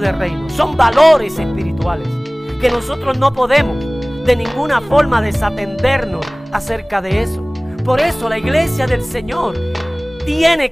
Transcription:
<<
  \new Staff \with { instrumentName = "Lead electric guitar" } { \time 4/4 \key b \minor \tempo 4 = 68 e'8 fis'4 b'8 a'4. r8 | b'4. r8 d''4 r4 | r4 a'4 b'8 b'4. | }
  \new Staff \with { instrumentName = "Synth keys" } { \time 4/4 \key b \minor <d a cis' e'>4. <d a cis' e'>8 r2 | <d a cis' e'>4. <d a cis' e'>8 r2 | <e a d' fis'>4. <e a d' fis'>8 r2 | }
  \new Staff \with { instrumentName = "FM bass" } { \clef bass \time 4/4 \key b \minor b,,8. e,16 r8 b,,16 e,8 b,16 r16 b,,8 fis,16 a,16 r16 | b,,8. e,16 r8 b,,16 e,8 r16 fis,16 r8. e,,16 r16 | e,8. a,16 r8 e,16 a,8 e,,16 r16 e,8 b,,16 d,16 r16 | }
  \new DrumStaff \with { instrumentName = "Drums" } \drummode { \time 4/4 <hh bd>16 hh16 hh16 hh16 <hc hh>16 hh8 hh16 <hh bd>16 hh16 hh16 hh16 <hc hh>16 hh16 hh16 hh16 | <hh bd>16 hh16 hh16 hh16 <hc hh>16 hh8 hh16 <hh bd>16 hh16 hh16 hh16 <hc hh>16 hh16 hh16 hh16 | <hh bd>16 hh16 hh16 hh16 <hc hh>16 hh8 hh16 <hh bd>16 hh16 hh16 hh16 <hc hh>16 hh16 hh16 hh16 | }
>>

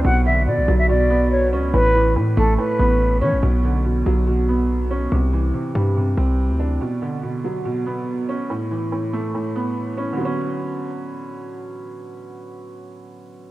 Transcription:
<<
  \new Staff \with { instrumentName = "Flute" } { \time 4/4 \key b \minor \tempo 4 = 142 fis''8 e''8 d''8. e''16 d''4 cis''8 r8 | b'4 r8 a'8 b'4. cis''8 | r1 | r1 |
r1 | r1 | r1 | r1 | }
  \new Staff \with { instrumentName = "Felt piano" } { \clef bass \time 4/4 \key b \minor b,8 d8 b,8 fis8 b,8 b4 cis'8 | a,8 e8 a,8 a8 a,8 b4 cis'8 | b,8 d8 b,8 fis8 b,8 b4 cis'8 | c8 e8 c8 g8 c8 c'4 d'8 |
b,8 d8 b,8 fis8 b,8 b4 cis'8 | a,8 e8 a,8 a8 a,8 b4 cis'8 | <d fis b cis'>1~ | <d fis b cis'>1 | }
  \new Staff \with { instrumentName = "808-style bass" } { \clef bass \time 4/4 \key b \minor b,,4 b,16 b,,16 b,,2 cis,8 | a,,4 a,8 a,,8 r8 a,,4 e16 a,,16 | b,,4. b,,2~ b,,8 | c,4 r8 g,4 c,8. d,8. |
r1 | r1 | r1 | r1 | }
>>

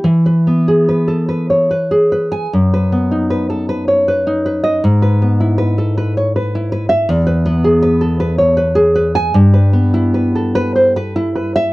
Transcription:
\new Staff \with { instrumentName = "Nylon-string guitar" } { \time 3/4 \key e \major \tempo 4 = 76 << { r2 r8. gis''16 | r2 r8. dis''16 | r2 r8. e''16 | r2 r8. gis''16 |
\key e \minor r2 r8. e''16 | } \\ { e16 b'16 b16 gis'16 b'16 a'16 b'16 cis''16 b'16 gis'16 b'8 | fis,16 b'16 b16 dis'16 b'16 a'16 b'16 cis''16 b'16 dis'16 b'8 | gis,16 b'16 b16 e'16 b'16 a'16 b'16 cis''16 b'16 e'16 b'8 | e,16 b'16 b16 gis'16 b'16 a'16 b'16 cis''16 b'16 gis'16 b'8 |
g,16 b'16 b16 e'16 b'16 a'16 b'16 c''16 b'16 e'16 b'8 | } >> }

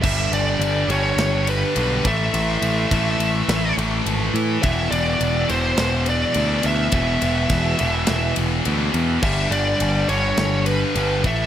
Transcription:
<<
  \new Staff \with { instrumentName = "Lead electric guitar" } { \time 4/4 \key g \mixolydian \tempo 4 = 104 e''8 d''4 cis''4 b'4 e''8~ | e''2~ e''8 r4. | e''8 d''4 c''4 d''4 e''8~ | e''2~ e''8 r4. |
e''8 d''4 cis''4 b'4 e''8 | }
  \new Staff \with { instrumentName = "Distorted electric guitar" } { \clef bass \time 4/4 \key g \mixolydian <g, d g>4. <g, d g>2 <a, e a>8~ | <a, e a>4 <a, e a>2~ <a, e a>8 r8 | <e, b, e>4. <e, b, e>2~ <e, b, e>8 | <e, b, e>4. <e, b, e>2~ <e, b, e>8 |
<g, d g>4. <g, d g>2 <a, e a>8 | }
  \new Staff \with { instrumentName = "Distorted electric guitar" } { \clef bass \time 4/4 \key g \mixolydian <g, d g>4. <g, d g>4. <g, d g>8 <a, e a>8~ | <a, e a>4 <a, e a>4. <a, e a>4 r8 | <e, b, e>4. <e, b, e>4. <e, b, e>4 | <e, b, e>4. <e, b, e>4. <e, b, e>4 |
<g, d g>4. <g, d g>4. <g, d g>8 <a, e a>8 | }
  \new Staff \with { instrumentName = "Picked electric bass" } { \clef bass \time 4/4 \key g \mixolydian g,,8 g,,8 g,,8 g,,8 g,,4 b,,8 a,,8 | a,,8 a,,8 a,,8 a,,8 a,,8 a,,8 gis,,8 a,8 | e,,8 e,,8 e,,8 e,,8 e,,4 d,8 d,8 | e,,8 e,,8 e,,8 e,,8 e,,8 e,,8 d,8 e,8 |
g,,8 g,,8 g,,8 g,,8 g,,4 g,,8 a,,8 | }
  \new DrumStaff \with { instrumentName = "Drums" } \drummode { \time 4/4 <cymc bd>8 cymr8 cymr8 cymr8 <cymr sn>8 cymr8 cymr8 <bd cymr>8 | cymr8 cymr8 <bd cymr>8 cymr8 <cymr sn>8 cymr8 cymr8 cymr8 | <bd cymr>8 cymr8 cymr8 cymr8 <cymr sn>8 cymr8 cymr8 cymr8 | <bd cymr>8 cymr8 <bd cymr sn>8 cymr8 <cymr sn>8 cymr8 cymr8 cymr8 |
<cymc bd>8 cymr8 cymr8 cymr8 <cymr sn>8 cymr8 cymr8 <bd cymr>8 | }
>>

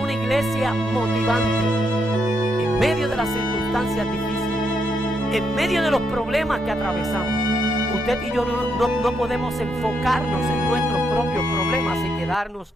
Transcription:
<<
  \new Staff \with { instrumentName = "Violin" } { \time 3/4 \key a \major \tempo 4 = 58 r8 e''4. a''8 gis''16 e''16 | fis''8 e''2~ e''8 | r8 fis''4. b''8 a''8 | r8 gis''4. cis'''8 b''8 | }
  \new Staff \with { instrumentName = "Violin" } { \time 3/4 \key a \major cis''4 cis''8 b'4. | a'2 a'4 | a'4 d''4 b'4 | gis'4 fis'8 b'8 gis'4 | }
  \new Staff \with { instrumentName = "Viola" } { \time 3/4 \key a \major e'2 fis'4 | e'4 e'4 cis'4 | d'4 a4 b4 | b2 e'4 | }
  \new Staff \with { instrumentName = "Cello" } { \clef bass \time 3/4 \key a \major a,2. | cis,2. | d,2 d,4 | dis,2 e,4 | }
>>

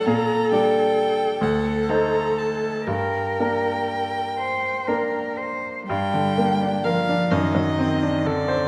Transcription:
<<
  \new Staff \with { instrumentName = "Violin" } { \time 6/8 \key g \minor \tempo 4. = 41 bes''8 g''4 fis''8 bes''8 a''8 | g''2~ g''8 r8 | g''4 f''8 ees''4 d''8 | }
  \new Staff \with { instrumentName = "Cello" } { \time 6/8 \key g \minor a'4. a'4. | bes'4. c''8 bes'8 c''8 | g4 f8 ees4 d8 | }
  \new Staff \with { instrumentName = "Grand piano" } { \time 6/8 \key g \minor bes,8 <g d' d''>4 d,8 <a ees' c''>4 | g,8 <bes d' bes'>4. <bes d' bes'>4 | g,16 d16 bes16 d'16 bes'16 d'16 fis,16 fis16 c'16 d'16 a'16 c''16 | }
>>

